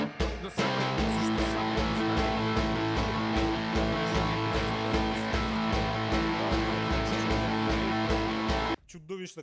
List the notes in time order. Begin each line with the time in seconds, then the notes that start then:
0.20 kick, snare, crash
0.58 C3 G3 C4, snare, crash
0.79 snare
0.98 A2 E3, kick, snare, open hi-hat
1.02 A3
1.17 A3
1.22 E3
1.37 A2 E3, kick, snare, open hi-hat
1.41 A3
1.57 A3
1.61 E3
1.76 A2 E3 A3, kick, snare, open hi-hat
1.96 A2 E3 A3
2.15 A2 E3, kick, snare, open hi-hat
2.20 A3
2.36 E3 A3
2.56 A2 E3 A3, kick, snare, open hi-hat
2.76 E3 A3
2.95 A2 E3 A3, kick, snare, open hi-hat
3.15 A3
3.19 E3
3.34 A2 E3, kick, snare, open hi-hat
3.39 A3
3.53 E3 A3
3.58 A2
3.73 A2 E3, kick, snare, open hi-hat
3.77 A3
3.93 E3 A3
4.12 A2 E3, kick, snare, open hi-hat
4.16 A3
4.33 E3 A3
4.52 A2 E3, kick, snare, open hi-hat
4.57 A3
4.72 A3
4.76 E3
4.91 A2 E3 A3, kick, snare, open hi-hat
5.12 A2 E3 A3
5.31 A2 E3 A3, kick, snare, open hi-hat
5.51 A3
5.55 E3
5.71 A2 E3 A3, kick, snare, open hi-hat
5.90 A3
5.95 E3
6.09 A2 E3, kick, snare, open hi-hat
6.13 A3
6.30 A3
6.34 E3
6.49 A2 E3, kick, snare, open hi-hat
6.53 A3
6.69 E3 A3
6.73 A2
6.89 A2 E3, kick, snare
6.93 A3
7.09 A3, snare
7.13 E3
7.28 A2 E3 A3, kick, snare, open hi-hat
7.48 A3
7.52 E3
7.68 A2 E3, kick, snare, open hi-hat
7.72 A3
7.87 A3
7.92 E3
8.07 A2 E3, kick, snare, open hi-hat
8.11 A3
8.27 E3 A3
8.31 A2
8.46 A2 E3 A3, kick, snare, open hi-hat
8.66 E3 A3